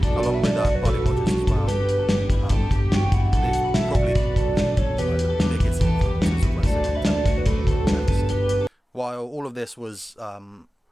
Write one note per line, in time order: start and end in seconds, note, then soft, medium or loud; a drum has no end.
0.02 0.37 B1 loud
0.02 0.44 B2 medium
0.02 0.42 F#3 medium
0.02 0.44 B3 medium
0.02 0.45 D4 medium
0.02 0.45 F#4 medium
0.02 0.32 A4 medium
0.02 0.36 D5 loud
0.02 kick loud
0.02 closed hi-hat medium
0.23 closed hi-hat medium
0.34 0.44 B4 medium
0.34 0.44 E5 loud
0.43 0.60 B1 medium
0.43 0.84 F#3 medium
0.43 0.85 B3 medium
0.43 0.86 D4 medium
0.43 0.86 F#4 medium
0.43 0.65 A4 medium
0.43 0.77 D5 loud
0.43 snare loud
0.43 closed hi-hat medium
0.65 0.82 B1 medium
0.65 0.86 F#4 medium
0.65 kick medium
0.65 snare soft
0.65 closed hi-hat medium
0.75 0.85 B4 medium
0.85 1.02 B1 medium
0.85 1.26 B2 medium
0.85 1.24 F#3 medium
0.85 1.26 B3 medium
0.85 1.27 D4 medium
0.85 1.27 F#4 medium
0.85 1.14 A4 loud
0.85 1.06 B4 medium
0.85 kick medium
0.85 closed hi-hat medium
1.06 1.23 B1 medium
1.06 1.45 A4 medium
1.06 kick medium
1.06 closed hi-hat medium
1.16 1.26 G4 medium
1.25 1.49 B1 medium
1.25 1.47 F#3 medium
1.25 1.47 B3 medium
1.25 1.47 D4 medium
1.25 1.59 F#4 medium
1.25 1.46 F#4 medium
1.25 snare loud
1.25 closed hi-hat medium
1.46 1.98 G1 medium
1.46 1.66 B3 soft
1.46 1.67 D4 soft
1.46 1.67 G4 soft
1.46 1.67 A4 medium
1.46 kick medium
1.46 closed hi-hat medium
1.57 1.69 A4 medium
1.67 2.07 G3 medium
1.67 2.09 B3 medium
1.67 2.10 D4 medium
1.67 1.97 G4 loud
1.67 2.10 G4 medium
1.67 2.50 B4 medium
1.67 closed hi-hat medium
1.89 closed hi-hat medium
1.99 2.09 A4 medium
2.08 2.26 G1 medium
2.08 2.48 G3 medium
2.08 2.50 B3 medium
2.08 2.50 D4 medium
2.08 2.30 G4 medium
2.08 2.50 G4 medium
2.08 snare loud
2.08 closed hi-hat medium
2.29 2.46 G1 medium
2.29 2.50 E4 medium
2.29 kick medium
2.29 closed hi-hat medium
2.49 2.67 G1 medium
2.49 2.89 G3 medium
2.49 2.91 B3 medium
2.49 2.92 D4 medium
2.49 2.92 G4 medium
2.49 2.71 A4 medium
2.49 kick medium
2.49 closed hi-hat medium
2.70 2.88 G1 medium
2.70 2.92 G4 medium
2.70 kick medium
2.70 closed hi-hat medium
2.91 3.08 G1 medium
2.91 3.12 G3 medium
2.91 3.13 B3 medium
2.91 3.11 D4 medium
2.91 3.12 F#4 medium
2.91 3.10 G4 medium
2.91 3.15 G5 loud
2.91 snare loud
2.91 closed hi-hat medium
3.11 3.29 G1 medium
3.11 3.32 B3 soft
3.11 3.33 D4 soft
3.11 3.33 E4 medium
3.11 3.33 G4 soft
3.11 3.34 F#5 medium
3.11 kick medium
3.11 closed hi-hat medium
3.32 3.67 B1 medium
3.32 3.74 B2 medium
3.32 3.73 F#3 medium
3.32 3.75 B3 medium
3.32 3.75 D4 medium
3.32 3.75 F#4 medium
3.32 3.62 A4 medium
3.32 3.72 F#5 loud
3.32 kick medium
3.32 closed hi-hat medium
3.53 closed hi-hat medium
3.64 3.74 B4 medium
3.74 3.91 B1 medium
3.74 4.14 F#3 medium
3.74 4.16 B3 medium
3.74 4.15 D4 medium
3.74 4.16 F#4 medium
3.74 3.95 A4 medium
3.74 3.97 E5 loud
3.74 snare loud
3.74 closed hi-hat medium
3.94 4.12 B1 medium
3.94 4.16 F#4 medium
3.94 4.79 D5 medium
3.94 kick medium
3.94 closed hi-hat medium
4.15 4.32 B1 medium
4.15 4.56 B2 medium
4.15 4.54 F#3 medium
4.15 4.56 B3 medium
4.15 4.57 D4 medium
4.15 4.57 F#4 medium
4.15 4.37 B4 medium
4.15 kick medium
4.15 closed hi-hat medium
4.36 4.53 B1 medium
4.36 4.76 A4 medium
4.36 kick medium
4.36 closed hi-hat medium
4.56 4.74 B1 medium
4.56 4.77 F#3 medium
4.56 4.78 B3 medium
4.56 4.77 D4 medium
4.56 4.75 F#4 medium
4.56 snare loud
4.56 closed hi-hat medium
4.76 4.94 B1 medium
4.76 4.96 B3 soft
4.76 4.98 D4 soft
4.76 4.98 F#4 soft
4.76 4.98 A4 medium
4.76 5.00 C#5 medium
4.76 kick medium
4.76 closed hi-hat medium
4.97 5.32 E2 medium
4.97 5.18 E3 medium
4.97 5.18 B3 medium
4.97 5.19 E4 medium
4.97 5.18 G4 medium
4.97 5.28 G4 loud
4.97 5.39 B4 medium
4.97 5.16 B4 medium
4.97 closed hi-hat medium
5.18 5.38 E4 soft
5.18 5.39 G4 soft
5.18 5.39 B4 soft
5.18 closed hi-hat medium
5.30 5.40 A4 medium
5.38 5.56 E2 medium
5.38 5.80 B3 medium
5.38 5.80 E4 medium
5.38 5.60 G4 medium
5.38 5.81 G4 medium
5.38 6.18 B4 medium
5.38 5.81 B4 medium
5.38 snare loud
5.38 closed hi-hat medium
5.60 5.77 E2 medium
5.60 5.81 E4 medium
5.60 kick medium
5.60 closed hi-hat medium
5.81 5.98 E2 medium
5.81 6.22 E3 medium
5.81 6.20 B3 medium
5.81 6.21 E4 medium
5.81 6.22 G4 medium
5.81 6.02 A4 medium
5.81 6.23 B4 medium
5.81 kick medium
5.81 closed hi-hat medium
6.01 6.18 E2 medium
6.01 6.23 G4 medium
6.01 kick medium
6.01 closed hi-hat medium
6.21 6.39 E2 medium
6.21 6.42 B3 medium
6.21 6.43 E4 medium
6.21 6.43 F#4 medium
6.21 6.43 G4 medium
6.21 6.41 B4 medium
6.21 snare loud
6.21 closed hi-hat medium
6.42 6.60 E2 medium
6.42 6.63 E4 medium
6.42 6.64 E4 soft
6.42 6.64 G4 soft
6.42 6.63 B4 medium
6.42 kick medium
6.42 closed hi-hat medium
6.63 6.97 D2 loud
6.63 6.84 D3 medium
6.63 6.84 F#3 medium
6.63 6.85 A3 medium
6.63 6.84 D4 medium
6.63 6.83 F#4 medium
6.63 6.93 A4 medium
6.63 6.82 C5 medium
6.63 6.98 D5 loud
6.63 kick medium
6.63 closed hi-hat medium
6.83 7.03 A3 soft
6.83 7.04 D4 soft
6.83 7.05 F#4 soft
6.83 7.04 C5 soft
6.83 closed hi-hat medium
6.95 7.04 B4 medium
6.95 7.08 E5 loud
7.04 7.22 D2 medium
7.04 7.46 A3 medium
7.04 7.46 D4 medium
7.04 7.47 F#4 medium
7.04 7.26 A4 medium
7.04 7.47 C5 medium
7.04 7.37 D5 loud
7.04 snare loud
7.04 closed hi-hat medium
7.25 7.42 D2 medium
7.25 7.47 F#4 medium
7.25 kick medium
7.25 snare soft
7.25 closed hi-hat medium
7.38 7.42 B4 medium
7.46 7.63 D2 medium
7.46 7.88 D3 medium
7.46 7.88 F#3 medium
7.46 7.85 A3 medium
7.46 7.86 D4 medium
7.46 7.88 F#4 medium
7.46 7.85 A4 medium
7.46 7.67 B4 medium
7.46 7.89 C5 medium
7.46 kick medium
7.46 closed hi-hat medium
7.66 7.84 D2 medium
7.66 8.06 A4 medium
7.66 kick medium
7.66 closed hi-hat medium
7.87 8.04 D2 medium
7.87 8.08 A3 medium
7.87 8.08 D4 medium
7.87 8.08 F#4 medium
7.87 8.27 B4 medium
7.87 8.07 C5 medium
7.87 snare loud
7.87 closed hi-hat medium
8.07 8.59 G1 medium
8.07 8.50 G3 medium
8.07 8.67 B3 medium
8.07 8.50 D4 medium
8.07 8.50 G4 medium
8.07 8.29 A4 medium
8.07 8.49 B4 medium
8.07 kick medium
8.07 closed hi-hat medium
8.29 8.59 G4 medium
8.29 8.67 B4 loud
8.29 closed hi-hat medium
8.49 8.67 D4 soft
8.49 8.67 G4 soft
8.49 8.67 B4 soft
8.49 closed hi-hat medium
8.61 8.67 A4 medium